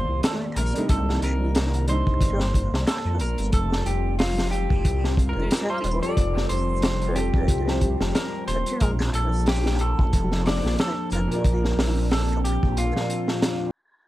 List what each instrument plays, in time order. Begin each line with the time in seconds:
Already playing: ambient pad D#3 A#3 D5, upright piano G3 D4 D#4, clean electric guitar C5
0.08 detuned saw bass C2
0.23 clean electric guitar A4, snare, closed hi-hat
0.56 detuned saw bass A#1, clean electric guitar A#4, closed hi-hat
0.72 upright piano C3 G3, closed hi-hat
0.76 upright piano D4 D#4
0.89 detuned saw bass C2, clean electric guitar A4, kick, closed hi-hat
1.09 snare
1.22 detuned saw bass C2, clean electric guitar A#4, closed hi-hat
1.55 snare, closed hi-hat
1.74 closed hi-hat
1.87 upright piano C3 G3 D4 D#4, clean electric guitar C5, closed hi-hat
2.07 detuned saw bass C2, kick
2.21 detuned saw bass G1, kick, closed hi-hat
2.40 snare
2.54 kick, closed hi-hat
2.72 detuned saw bass C2, snare
2.87 clean electric guitar A4, snare, closed hi-hat
3.05 detuned saw bass F2
3.19 detuned saw bass A#1, clean electric guitar A#4, closed hi-hat
3.38 detuned saw bass G1, closed hi-hat
3.52 detuned saw bass F1, ambient pad G3 C4 F4, clean electric guitar A4, kick, closed hi-hat
3.72 snare
3.86 detuned saw bass F1, clean electric guitar G4, closed hi-hat
4.19 clean electric guitar F4, snare, open hi-hat
4.38 snare
4.51 clean electric guitar G4, closed hi-hat
4.70 detuned saw bass F1, kick
4.85 detuned saw bass C2, kick, closed hi-hat
5.04 snare
5.17 kick, closed hi-hat
5.29 clean electric guitar A#4
5.36 detuned saw bass F1
5.51 snare, closed hi-hat
5.70 clean electric guitar C5
5.84 detuned saw bass D#1, closed hi-hat
6.00 upright piano F3 C4, clean electric guitar D5, closed hi-hat
6.04 upright piano G4 A4
6.17 detuned saw bass F1, kick, closed hi-hat
6.37 snare
6.49 detuned saw bass F1, clean electric guitar C5, closed hi-hat
6.82 snare, closed hi-hat
7.01 closed hi-hat
7.15 upright piano F3 C4 G4 A4, clean electric guitar G4, closed hi-hat
7.34 detuned saw bass F1, kick
7.48 detuned saw bass C2, kick, closed hi-hat
7.65 upright piano F3 C4, snare
7.69 upright piano G4 C5
7.81 kick, closed hi-hat
8.00 detuned saw bass F1, snare
8.15 clean electric guitar A#4, snare, closed hi-hat
8.48 detuned saw bass D#1, clean electric guitar C5, closed hi-hat
8.66 closed hi-hat
8.80 detuned saw bass A#1, ambient pad F3 A#3 D4, clean electric guitar A#4, kick, closed hi-hat
9.01 snare
9.13 detuned saw bass A#1, clean electric guitar A4, closed hi-hat
9.46 clean electric guitar G4, snare, open hi-hat
9.66 snare
9.79 clean electric guitar A4, closed hi-hat
9.99 detuned saw bass A#1, kick
10.13 detuned saw bass F1, kick, closed hi-hat
10.32 snare
10.46 clean electric guitar D5, snare, open hi-hat
10.64 detuned saw bass A#1, snare
10.79 clean electric guitar A4, snare, closed hi-hat
11.11 detuned saw bass F1, clean electric guitar A#4, closed hi-hat
11.27 upright piano A#2 A#3, closed hi-hat
11.32 upright piano F4 D5
11.44 detuned saw bass A#1, ambient pad C4, kick, closed hi-hat
11.65 snare
11.77 detuned saw bass A#1, snare, open hi-hat
12.11 clean electric guitar A4, snare, open hi-hat
12.29 closed hi-hat
12.44 clean electric guitar G4, closed hi-hat
12.63 detuned saw bass A#1, kick
12.76 detuned saw bass A#1, clean electric guitar F4, closed hi-hat
12.92 upright piano A#2 A#3
12.96 upright piano F4 D5, snare
13.10 closed hi-hat
13.28 snare
13.42 snare, closed hi-hat